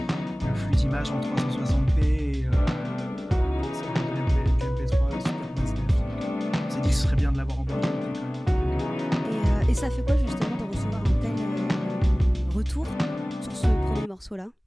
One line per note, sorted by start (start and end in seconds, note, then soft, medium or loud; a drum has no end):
0.00 0.23 C#5 medium
0.07 0.38 C#3 medium
0.07 0.38 E3 medium
0.07 0.38 F#3 medium
0.07 0.39 B3 medium
0.07 0.39 D#4 medium
0.07 snare loud
0.07 clap medium
0.07 closed hi-hat loud
0.27 closed hi-hat soft
0.39 0.70 G#1 medium
0.39 0.70 C#3 medium
0.39 0.70 E3 medium
0.39 0.71 F#3 medium
0.39 0.71 B3 medium
0.39 0.71 D#4 medium
0.39 closed hi-hat medium
0.60 closed hi-hat soft
0.72 1.02 A1 loud
0.72 2.36 C3 loud
0.72 2.36 G3 loud
0.72 2.37 A3 loud
0.72 2.37 B3 loud
0.72 2.37 D4 loud
0.72 kick loud
0.72 closed hi-hat medium
0.91 snare soft
0.91 closed hi-hat soft
1.05 closed hi-hat medium
1.25 closed hi-hat medium
1.37 snare loud
1.37 clap medium
1.37 closed hi-hat medium
1.58 closed hi-hat soft
1.69 2.48 C2 medium
1.69 kick medium
1.69 closed hi-hat medium
1.88 kick medium
1.88 closed hi-hat medium
2.02 kick medium
2.02 closed hi-hat medium
2.19 closed hi-hat soft
2.34 closed hi-hat medium
2.51 3.25 C3 medium
2.51 3.25 G3 medium
2.51 3.25 A3 medium
2.51 3.26 B3 medium
2.51 3.26 D4 loud
2.51 kick loud
2.51 closed hi-hat soft
2.67 snare loud
2.67 clap medium
2.67 closed hi-hat loud
2.85 closed hi-hat soft
2.98 closed hi-hat medium
3.18 closed hi-hat medium
3.29 3.60 C#2 loud
3.29 4.94 C#3 loud
3.29 4.94 E3 loud
3.29 4.94 F#3 medium
3.29 4.95 B3 loud
3.29 4.95 D#4 loud
3.29 3.60 F#4 loud
3.29 kick loud
3.29 closed hi-hat medium
3.62 4.56 G#4 medium
3.62 closed hi-hat medium
3.83 closed hi-hat medium
3.96 snare loud
3.96 clap medium
3.96 closed hi-hat medium
4.16 closed hi-hat soft
4.27 5.06 B1 medium
4.27 kick medium
4.27 closed hi-hat medium
4.46 kick medium
4.46 closed hi-hat medium
4.61 4.89 B4 medium
4.61 closed hi-hat medium
4.77 closed hi-hat soft
4.92 5.39 C#5 medium
4.92 kick medium
4.92 closed hi-hat medium
5.09 5.22 C#3 medium
5.09 5.22 E3 medium
5.09 5.23 F#3 medium
5.09 5.24 B3 medium
5.09 5.25 D#4 loud
5.09 closed hi-hat soft
5.23 5.54 C#3 medium
5.23 5.54 E3 medium
5.23 5.54 F#3 medium
5.23 5.55 B3 medium
5.23 5.55 D#4 medium
5.23 snare loud
5.23 clap medium
5.23 closed hi-hat loud
5.43 closed hi-hat soft
5.55 5.86 G#1 medium
5.55 5.86 C#3 medium
5.55 5.86 E3 medium
5.55 5.87 F#3 medium
5.55 5.87 B3 medium
5.55 5.87 D#4 medium
5.55 closed hi-hat medium
5.76 closed hi-hat medium
5.88 6.18 A1 loud
5.88 7.52 C3 loud
5.88 7.52 G3 loud
5.88 7.53 A3 loud
5.88 7.53 B3 medium
5.88 7.53 D4 loud
5.88 kick loud
5.88 closed hi-hat medium
6.08 snare soft
6.21 closed hi-hat medium
6.41 closed hi-hat medium
6.53 snare loud
6.53 clap medium
6.53 closed hi-hat medium
6.74 closed hi-hat soft
6.85 7.64 C2 medium
6.85 kick medium
6.85 closed hi-hat medium
7.04 kick medium
7.04 closed hi-hat medium
7.18 kick medium
7.18 closed hi-hat medium
7.35 closed hi-hat soft
7.50 closed hi-hat medium
7.67 8.41 C3 medium
7.67 8.41 G3 medium
7.67 8.42 A3 medium
7.67 8.42 B3 medium
7.67 8.42 D4 loud
7.67 closed hi-hat soft
7.83 snare loud
7.83 clap medium
7.83 closed hi-hat loud
8.02 closed hi-hat soft
8.15 closed hi-hat medium
8.34 closed hi-hat medium
8.46 8.76 C#2 loud
8.46 10.10 C#3 loud
8.46 10.10 E3 loud
8.46 10.11 F#3 medium
8.46 10.11 B3 loud
8.46 10.11 D#4 loud
8.46 8.76 F#4 loud
8.46 kick loud
8.46 closed hi-hat medium
8.79 9.73 G#4 medium
8.79 closed hi-hat medium
8.99 closed hi-hat medium
9.12 snare loud
9.12 clap medium
9.12 closed hi-hat medium
9.32 closed hi-hat soft
9.44 10.22 B1 medium
9.44 kick medium
9.44 closed hi-hat medium
9.62 kick medium
9.62 closed hi-hat medium
9.77 10.06 B4 medium
9.77 closed hi-hat medium
9.93 closed hi-hat soft
10.07 10.55 C#5 medium
10.07 kick medium
10.07 closed hi-hat medium
10.25 10.38 C#3 medium
10.25 10.39 E3 medium
10.25 10.40 F#3 medium
10.25 10.40 B3 medium
10.25 10.41 D#4 loud
10.25 closed hi-hat soft
10.39 10.70 C#3 medium
10.39 10.70 E3 medium
10.39 10.71 F#3 medium
10.39 10.71 B3 medium
10.39 10.71 D#4 medium
10.39 snare loud
10.39 clap medium
10.39 closed hi-hat loud
10.60 closed hi-hat soft
10.71 11.02 G#1 medium
10.71 11.02 C#3 medium
10.71 11.02 E3 medium
10.71 11.03 F#3 medium
10.71 11.03 B3 medium
10.71 11.04 D#4 medium
10.71 closed hi-hat medium
10.92 closed hi-hat soft
11.04 11.34 A1 loud
11.04 12.68 C3 loud
11.04 12.69 G3 loud
11.04 12.69 A3 loud
11.04 12.69 B3 medium
11.04 12.70 D4 loud
11.04 kick loud
11.04 closed hi-hat medium
11.23 snare soft
11.23 closed hi-hat soft
11.37 closed hi-hat medium
11.57 closed hi-hat medium
11.70 snare loud
11.70 clap medium
11.70 closed hi-hat medium
11.90 closed hi-hat soft
12.02 12.80 C2 medium
12.02 kick medium
12.02 closed hi-hat medium
12.20 kick medium
12.20 closed hi-hat medium
12.35 closed hi-hat medium
12.51 closed hi-hat soft
12.66 closed hi-hat medium
12.83 13.57 C3 medium
12.83 13.57 G3 medium
12.83 13.58 A3 medium
12.83 13.58 B3 medium
12.83 13.59 D4 loud
12.83 closed hi-hat soft
13.00 snare loud
13.00 clap medium
13.00 closed hi-hat loud
13.18 closed hi-hat soft
13.31 closed hi-hat medium
13.50 closed hi-hat soft
13.62 13.92 C#2 loud
13.62 14.06 C#3 loud
13.62 14.06 E3 loud
13.62 14.06 F#3 medium
13.62 14.06 B3 loud
13.62 14.06 D#4 loud
13.62 13.93 F#4 loud
13.62 kick loud
13.62 closed hi-hat medium
13.95 14.06 G#4 medium
13.95 closed hi-hat medium